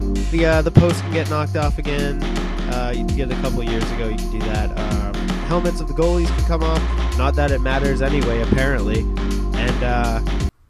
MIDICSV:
0, 0, Header, 1, 5, 480
1, 0, Start_track
1, 0, Tempo, 731707
1, 1069, Time_signature, 4, 2, 24, 8
1, 6881, End_track
2, 0, Start_track
2, 0, Title_t, "Synth texture"
2, 0, Program_c, 0, 99
2, 0, Note_on_c, 0, 65, 74
2, 6881, Note_off_c, 0, 65, 0
2, 6881, End_track
3, 0, Start_track
3, 0, Title_t, "Tine electric piano"
3, 0, Program_c, 1, 4
3, 1, Note_on_c, 1, 55, 67
3, 3, Note_on_c, 1, 58, 60
3, 5, Note_on_c, 1, 62, 62
3, 8, Note_on_c, 1, 67, 75
3, 130, Note_off_c, 1, 55, 0
3, 131, Note_off_c, 1, 58, 0
3, 132, Note_off_c, 1, 62, 0
3, 134, Note_off_c, 1, 67, 0
3, 1291, Note_on_c, 1, 54, 67
3, 1298, Note_on_c, 1, 58, 63
3, 1304, Note_on_c, 1, 63, 63
3, 1311, Note_on_c, 1, 65, 78
3, 1885, Note_off_c, 1, 54, 0
3, 1888, Note_off_c, 1, 58, 0
3, 1891, Note_off_c, 1, 63, 0
3, 1895, Note_off_c, 1, 65, 0
3, 1915, Note_on_c, 1, 54, 65
3, 1921, Note_on_c, 1, 58, 62
3, 1928, Note_on_c, 1, 63, 63
3, 1936, Note_on_c, 1, 65, 77
3, 3198, Note_off_c, 1, 54, 0
3, 3201, Note_off_c, 1, 58, 0
3, 3204, Note_off_c, 1, 63, 0
3, 3208, Note_off_c, 1, 65, 0
3, 3214, Note_on_c, 1, 54, 77
3, 3221, Note_on_c, 1, 58, 72
3, 3227, Note_on_c, 1, 63, 68
3, 3234, Note_on_c, 1, 65, 83
3, 3806, Note_off_c, 1, 54, 0
3, 3810, Note_off_c, 1, 58, 0
3, 3813, Note_off_c, 1, 63, 0
3, 3817, Note_off_c, 1, 65, 0
3, 5132, Note_on_c, 1, 55, 67
3, 5138, Note_on_c, 1, 58, 63
3, 5147, Note_on_c, 1, 62, 62
3, 5153, Note_on_c, 1, 67, 77
3, 5726, Note_off_c, 1, 55, 0
3, 5728, Note_off_c, 1, 58, 0
3, 5733, Note_off_c, 1, 62, 0
3, 5736, Note_off_c, 1, 67, 0
3, 5753, Note_on_c, 1, 55, 64
3, 5760, Note_on_c, 1, 58, 65
3, 5768, Note_on_c, 1, 62, 63
3, 5773, Note_on_c, 1, 67, 74
3, 6881, Note_off_c, 1, 55, 0
3, 6881, Note_off_c, 1, 58, 0
3, 6881, Note_off_c, 1, 62, 0
3, 6881, Note_off_c, 1, 67, 0
3, 6881, End_track
4, 0, Start_track
4, 0, Title_t, "Sub bass"
4, 0, Program_c, 2, 38
4, 0, Note_on_c, 2, 31, 93
4, 326, Note_off_c, 2, 31, 0
4, 486, Note_on_c, 2, 43, 75
4, 1048, Note_off_c, 2, 43, 0
4, 1064, Note_on_c, 2, 27, 93
4, 2007, Note_off_c, 2, 27, 0
4, 2026, Note_on_c, 2, 27, 81
4, 2968, Note_off_c, 2, 27, 0
4, 2983, Note_on_c, 2, 27, 91
4, 3201, Note_off_c, 2, 27, 0
4, 3224, Note_on_c, 2, 27, 94
4, 3943, Note_on_c, 2, 34, 88
4, 3953, Note_off_c, 2, 27, 0
4, 4646, Note_off_c, 2, 34, 0
4, 4665, Note_on_c, 2, 37, 70
4, 4882, Note_off_c, 2, 37, 0
4, 4906, Note_on_c, 2, 31, 92
4, 5848, Note_off_c, 2, 31, 0
4, 5867, Note_on_c, 2, 31, 83
4, 6808, Note_off_c, 2, 31, 0
4, 6826, Note_on_c, 2, 31, 86
4, 6881, Note_off_c, 2, 31, 0
4, 6881, End_track
5, 0, Start_track
5, 0, Title_t, "Drums"
5, 9, Note_on_c, 9, 54, 34
5, 74, Note_off_c, 9, 54, 0
5, 102, Note_on_c, 9, 46, 65
5, 102, Note_on_c, 9, 54, 43
5, 167, Note_off_c, 9, 46, 0
5, 168, Note_off_c, 9, 54, 0
5, 244, Note_on_c, 9, 54, 24
5, 252, Note_on_c, 9, 38, 44
5, 310, Note_off_c, 9, 54, 0
5, 318, Note_off_c, 9, 38, 0
5, 343, Note_on_c, 9, 42, 61
5, 344, Note_on_c, 9, 36, 82
5, 348, Note_on_c, 9, 54, 83
5, 409, Note_off_c, 9, 36, 0
5, 409, Note_off_c, 9, 42, 0
5, 414, Note_off_c, 9, 54, 0
5, 490, Note_on_c, 9, 54, 37
5, 495, Note_on_c, 9, 38, 37
5, 555, Note_off_c, 9, 54, 0
5, 561, Note_off_c, 9, 38, 0
5, 586, Note_on_c, 9, 42, 75
5, 586, Note_on_c, 9, 54, 50
5, 596, Note_on_c, 9, 38, 96
5, 651, Note_off_c, 9, 54, 0
5, 652, Note_off_c, 9, 42, 0
5, 662, Note_off_c, 9, 38, 0
5, 724, Note_on_c, 9, 54, 21
5, 737, Note_on_c, 9, 38, 40
5, 790, Note_off_c, 9, 54, 0
5, 802, Note_off_c, 9, 38, 0
5, 822, Note_on_c, 9, 54, 90
5, 826, Note_on_c, 9, 42, 64
5, 888, Note_off_c, 9, 54, 0
5, 892, Note_off_c, 9, 42, 0
5, 960, Note_on_c, 9, 54, 38
5, 1026, Note_off_c, 9, 54, 0
5, 1064, Note_on_c, 9, 36, 91
5, 1065, Note_on_c, 9, 42, 77
5, 1066, Note_on_c, 9, 54, 51
5, 1129, Note_off_c, 9, 36, 0
5, 1130, Note_off_c, 9, 42, 0
5, 1132, Note_off_c, 9, 54, 0
5, 1201, Note_on_c, 9, 54, 23
5, 1215, Note_on_c, 9, 38, 38
5, 1267, Note_off_c, 9, 54, 0
5, 1280, Note_off_c, 9, 38, 0
5, 1302, Note_on_c, 9, 54, 87
5, 1306, Note_on_c, 9, 42, 57
5, 1368, Note_off_c, 9, 54, 0
5, 1371, Note_off_c, 9, 42, 0
5, 1440, Note_on_c, 9, 54, 30
5, 1455, Note_on_c, 9, 38, 39
5, 1506, Note_off_c, 9, 54, 0
5, 1521, Note_off_c, 9, 38, 0
5, 1545, Note_on_c, 9, 54, 41
5, 1546, Note_on_c, 9, 42, 82
5, 1556, Note_on_c, 9, 38, 101
5, 1611, Note_off_c, 9, 54, 0
5, 1612, Note_off_c, 9, 42, 0
5, 1622, Note_off_c, 9, 38, 0
5, 1684, Note_on_c, 9, 54, 22
5, 1696, Note_on_c, 9, 38, 44
5, 1750, Note_off_c, 9, 54, 0
5, 1761, Note_off_c, 9, 38, 0
5, 1783, Note_on_c, 9, 54, 82
5, 1788, Note_on_c, 9, 42, 62
5, 1849, Note_off_c, 9, 54, 0
5, 1853, Note_off_c, 9, 42, 0
5, 1924, Note_on_c, 9, 54, 38
5, 1926, Note_on_c, 9, 42, 38
5, 1989, Note_off_c, 9, 54, 0
5, 1992, Note_off_c, 9, 42, 0
5, 2022, Note_on_c, 9, 54, 48
5, 2025, Note_on_c, 9, 36, 96
5, 2027, Note_on_c, 9, 42, 71
5, 2087, Note_off_c, 9, 54, 0
5, 2090, Note_off_c, 9, 36, 0
5, 2093, Note_off_c, 9, 42, 0
5, 2165, Note_on_c, 9, 54, 22
5, 2174, Note_on_c, 9, 38, 43
5, 2230, Note_off_c, 9, 54, 0
5, 2239, Note_off_c, 9, 38, 0
5, 2261, Note_on_c, 9, 42, 57
5, 2267, Note_on_c, 9, 54, 86
5, 2327, Note_off_c, 9, 42, 0
5, 2333, Note_off_c, 9, 54, 0
5, 2407, Note_on_c, 9, 54, 31
5, 2409, Note_on_c, 9, 38, 41
5, 2472, Note_off_c, 9, 54, 0
5, 2475, Note_off_c, 9, 38, 0
5, 2499, Note_on_c, 9, 42, 73
5, 2508, Note_on_c, 9, 54, 50
5, 2509, Note_on_c, 9, 38, 92
5, 2565, Note_off_c, 9, 42, 0
5, 2574, Note_off_c, 9, 54, 0
5, 2575, Note_off_c, 9, 38, 0
5, 2649, Note_on_c, 9, 54, 24
5, 2715, Note_off_c, 9, 54, 0
5, 2743, Note_on_c, 9, 42, 60
5, 2751, Note_on_c, 9, 54, 88
5, 2809, Note_off_c, 9, 42, 0
5, 2817, Note_off_c, 9, 54, 0
5, 2890, Note_on_c, 9, 38, 36
5, 2890, Note_on_c, 9, 54, 37
5, 2956, Note_off_c, 9, 38, 0
5, 2956, Note_off_c, 9, 54, 0
5, 2983, Note_on_c, 9, 36, 87
5, 2983, Note_on_c, 9, 42, 72
5, 2989, Note_on_c, 9, 54, 52
5, 3048, Note_off_c, 9, 42, 0
5, 3049, Note_off_c, 9, 36, 0
5, 3054, Note_off_c, 9, 54, 0
5, 3130, Note_on_c, 9, 54, 25
5, 3131, Note_on_c, 9, 38, 37
5, 3196, Note_off_c, 9, 54, 0
5, 3197, Note_off_c, 9, 38, 0
5, 3221, Note_on_c, 9, 42, 63
5, 3224, Note_on_c, 9, 36, 80
5, 3228, Note_on_c, 9, 54, 82
5, 3287, Note_off_c, 9, 42, 0
5, 3289, Note_off_c, 9, 36, 0
5, 3293, Note_off_c, 9, 54, 0
5, 3371, Note_on_c, 9, 54, 36
5, 3374, Note_on_c, 9, 38, 47
5, 3437, Note_off_c, 9, 54, 0
5, 3439, Note_off_c, 9, 38, 0
5, 3465, Note_on_c, 9, 42, 76
5, 3474, Note_on_c, 9, 54, 44
5, 3475, Note_on_c, 9, 38, 107
5, 3531, Note_off_c, 9, 42, 0
5, 3540, Note_off_c, 9, 54, 0
5, 3541, Note_off_c, 9, 38, 0
5, 3613, Note_on_c, 9, 54, 21
5, 3615, Note_on_c, 9, 38, 44
5, 3679, Note_off_c, 9, 54, 0
5, 3680, Note_off_c, 9, 38, 0
5, 3707, Note_on_c, 9, 54, 85
5, 3708, Note_on_c, 9, 42, 63
5, 3773, Note_off_c, 9, 54, 0
5, 3774, Note_off_c, 9, 42, 0
5, 3853, Note_on_c, 9, 54, 39
5, 3919, Note_off_c, 9, 54, 0
5, 3950, Note_on_c, 9, 46, 66
5, 3955, Note_on_c, 9, 54, 45
5, 4015, Note_off_c, 9, 46, 0
5, 4020, Note_off_c, 9, 54, 0
5, 4088, Note_on_c, 9, 54, 23
5, 4099, Note_on_c, 9, 38, 41
5, 4153, Note_off_c, 9, 54, 0
5, 4165, Note_off_c, 9, 38, 0
5, 4187, Note_on_c, 9, 36, 81
5, 4188, Note_on_c, 9, 42, 59
5, 4189, Note_on_c, 9, 54, 78
5, 4253, Note_off_c, 9, 36, 0
5, 4254, Note_off_c, 9, 42, 0
5, 4255, Note_off_c, 9, 54, 0
5, 4331, Note_on_c, 9, 54, 36
5, 4340, Note_on_c, 9, 38, 39
5, 4397, Note_off_c, 9, 54, 0
5, 4406, Note_off_c, 9, 38, 0
5, 4430, Note_on_c, 9, 42, 72
5, 4432, Note_on_c, 9, 54, 45
5, 4440, Note_on_c, 9, 38, 94
5, 4496, Note_off_c, 9, 42, 0
5, 4498, Note_off_c, 9, 54, 0
5, 4506, Note_off_c, 9, 38, 0
5, 4570, Note_on_c, 9, 54, 22
5, 4580, Note_on_c, 9, 38, 40
5, 4636, Note_off_c, 9, 54, 0
5, 4645, Note_off_c, 9, 38, 0
5, 4669, Note_on_c, 9, 54, 71
5, 4671, Note_on_c, 9, 42, 60
5, 4734, Note_off_c, 9, 54, 0
5, 4737, Note_off_c, 9, 42, 0
5, 4811, Note_on_c, 9, 54, 41
5, 4877, Note_off_c, 9, 54, 0
5, 4907, Note_on_c, 9, 36, 92
5, 4907, Note_on_c, 9, 54, 45
5, 4908, Note_on_c, 9, 42, 69
5, 4972, Note_off_c, 9, 36, 0
5, 4972, Note_off_c, 9, 54, 0
5, 4974, Note_off_c, 9, 42, 0
5, 5049, Note_on_c, 9, 54, 22
5, 5059, Note_on_c, 9, 38, 40
5, 5114, Note_off_c, 9, 54, 0
5, 5125, Note_off_c, 9, 38, 0
5, 5145, Note_on_c, 9, 54, 79
5, 5149, Note_on_c, 9, 42, 60
5, 5211, Note_off_c, 9, 54, 0
5, 5215, Note_off_c, 9, 42, 0
5, 5285, Note_on_c, 9, 54, 32
5, 5299, Note_on_c, 9, 38, 39
5, 5350, Note_off_c, 9, 54, 0
5, 5365, Note_off_c, 9, 38, 0
5, 5388, Note_on_c, 9, 42, 79
5, 5390, Note_on_c, 9, 54, 42
5, 5398, Note_on_c, 9, 38, 101
5, 5454, Note_off_c, 9, 42, 0
5, 5455, Note_off_c, 9, 54, 0
5, 5464, Note_off_c, 9, 38, 0
5, 5523, Note_on_c, 9, 54, 21
5, 5536, Note_on_c, 9, 38, 44
5, 5588, Note_off_c, 9, 54, 0
5, 5602, Note_off_c, 9, 38, 0
5, 5628, Note_on_c, 9, 42, 62
5, 5630, Note_on_c, 9, 54, 88
5, 5694, Note_off_c, 9, 42, 0
5, 5695, Note_off_c, 9, 54, 0
5, 5760, Note_on_c, 9, 54, 36
5, 5767, Note_on_c, 9, 42, 39
5, 5826, Note_off_c, 9, 54, 0
5, 5833, Note_off_c, 9, 42, 0
5, 5866, Note_on_c, 9, 54, 47
5, 5867, Note_on_c, 9, 36, 95
5, 5869, Note_on_c, 9, 42, 76
5, 5932, Note_off_c, 9, 54, 0
5, 5933, Note_off_c, 9, 36, 0
5, 5935, Note_off_c, 9, 42, 0
5, 6006, Note_on_c, 9, 54, 21
5, 6017, Note_on_c, 9, 38, 44
5, 6071, Note_off_c, 9, 54, 0
5, 6083, Note_off_c, 9, 38, 0
5, 6105, Note_on_c, 9, 54, 79
5, 6107, Note_on_c, 9, 42, 58
5, 6170, Note_off_c, 9, 54, 0
5, 6172, Note_off_c, 9, 42, 0
5, 6245, Note_on_c, 9, 54, 38
5, 6257, Note_on_c, 9, 38, 42
5, 6311, Note_off_c, 9, 54, 0
5, 6323, Note_off_c, 9, 38, 0
5, 6347, Note_on_c, 9, 42, 72
5, 6350, Note_on_c, 9, 54, 50
5, 6357, Note_on_c, 9, 38, 98
5, 6413, Note_off_c, 9, 42, 0
5, 6416, Note_off_c, 9, 54, 0
5, 6422, Note_off_c, 9, 38, 0
5, 6487, Note_on_c, 9, 54, 23
5, 6552, Note_off_c, 9, 54, 0
5, 6587, Note_on_c, 9, 42, 60
5, 6594, Note_on_c, 9, 54, 84
5, 6652, Note_off_c, 9, 42, 0
5, 6660, Note_off_c, 9, 54, 0
5, 6727, Note_on_c, 9, 54, 38
5, 6737, Note_on_c, 9, 38, 36
5, 6793, Note_off_c, 9, 54, 0
5, 6802, Note_off_c, 9, 38, 0
5, 6823, Note_on_c, 9, 42, 73
5, 6827, Note_on_c, 9, 36, 92
5, 6829, Note_on_c, 9, 54, 48
5, 6881, Note_off_c, 9, 36, 0
5, 6881, Note_off_c, 9, 42, 0
5, 6881, Note_off_c, 9, 54, 0
5, 6881, End_track
0, 0, End_of_file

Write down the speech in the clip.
the uh, the post can get knocked off again. Uh, you did a couple years ago. You could do that. Uh, helmets of the goalies can come off. Not that it matters anyway, apparently. And uh,